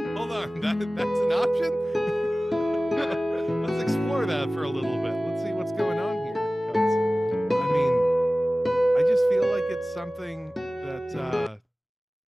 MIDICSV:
0, 0, Header, 1, 2, 480
1, 0, Start_track
1, 0, Key_signature, 4, "major"
1, 0, Tempo, 957549
1, 16, Time_signature, 4, 2, 24, 8
1, 5748, End_track
2, 0, Start_track
2, 0, Title_t, "Steel-string acoustic guitar"
2, 0, Program_c, 0, 25
2, 0, Note_on_c, 0, 68, 80
2, 23, Note_on_c, 0, 40, 65
2, 309, Note_on_c, 0, 56, 44
2, 498, Note_on_c, 0, 71, 90
2, 969, Note_off_c, 0, 68, 0
2, 975, Note_on_c, 0, 68, 88
2, 1259, Note_off_c, 0, 71, 0
2, 1261, Note_on_c, 0, 64, 78
2, 1454, Note_off_c, 0, 68, 0
2, 1460, Note_on_c, 0, 68, 89
2, 1744, Note_on_c, 0, 52, 61
2, 1841, Note_off_c, 0, 68, 0
2, 1844, Note_on_c, 0, 66, 89
2, 1935, Note_off_c, 0, 40, 0
2, 1935, Note_off_c, 0, 52, 0
2, 1935, Note_off_c, 0, 64, 0
2, 1937, Note_on_c, 0, 45, 67
2, 1937, Note_on_c, 0, 52, 48
2, 1939, Note_off_c, 0, 56, 0
2, 1941, Note_on_c, 0, 61, 45
2, 2420, Note_on_c, 0, 64, 81
2, 2897, Note_off_c, 0, 64, 0
2, 2897, Note_off_c, 0, 66, 0
2, 2903, Note_on_c, 0, 68, 89
2, 3181, Note_off_c, 0, 68, 0
2, 3183, Note_on_c, 0, 69, 84
2, 3374, Note_off_c, 0, 45, 0
2, 3375, Note_off_c, 0, 69, 0
2, 3376, Note_on_c, 0, 44, 66
2, 3381, Note_on_c, 0, 69, 90
2, 3661, Note_off_c, 0, 44, 0
2, 3665, Note_on_c, 0, 42, 62
2, 3759, Note_off_c, 0, 69, 0
2, 3761, Note_on_c, 0, 71, 107
2, 3834, Note_off_c, 0, 61, 0
2, 3855, Note_off_c, 0, 42, 0
2, 3857, Note_on_c, 0, 40, 73
2, 4332, Note_off_c, 0, 71, 0
2, 4338, Note_on_c, 0, 71, 102
2, 4719, Note_off_c, 0, 71, 0
2, 4723, Note_on_c, 0, 73, 100
2, 5294, Note_on_c, 0, 66, 89
2, 5578, Note_off_c, 0, 52, 0
2, 5584, Note_on_c, 0, 52, 59
2, 5677, Note_off_c, 0, 66, 0
2, 5679, Note_on_c, 0, 68, 95
2, 5748, Note_off_c, 0, 40, 0
2, 5748, Note_off_c, 0, 52, 0
2, 5748, Note_off_c, 0, 68, 0
2, 5748, Note_off_c, 0, 73, 0
2, 5748, End_track
0, 0, End_of_file